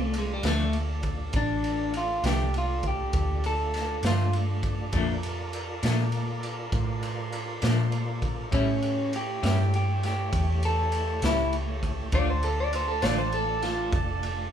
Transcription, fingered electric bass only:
0.00 0.41 C2 medium
0.43 1.31 D2 medium
1.34 2.21 A1 medium
2.24 3.11 C2 medium
3.14 4.01 D2 medium
4.03 4.91 G2 medium
4.93 5.81 F2 medium
5.83 6.71 A#2 medium
6.72 7.60 A2 medium
7.63 8.50 A#2 medium
8.52 9.40 A2 medium
9.43 10.30 G2 loud
10.33 11.20 E2 medium
11.22 12.10 C#2 loud
12.13 13.00 D2 medium
13.03 13.90 A1 loud
13.93 14.52 F1 loud

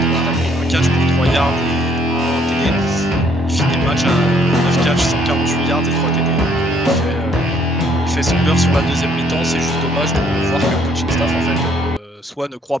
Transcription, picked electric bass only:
0.00 0.28 E1 loud
0.33 0.75 E1 medium
0.79 1.22 F1 loud
1.26 2.61 E1 loud
2.65 3.08 G1 medium
3.12 3.55 E1 medium
3.60 4.03 E1 medium
4.06 4.95 F1 medium
4.98 6.35 E1 loud
6.39 6.83 G1 loud
6.87 7.30 E1 medium
7.33 7.76 E1 loud
7.80 8.24 E1 medium
8.27 8.71 F1 medium
8.74 10.11 E1 medium
10.15 10.58 G1 loud
10.62 11.06 E1 medium
11.09 11.52 E1 medium
11.56 11.97 E1 medium

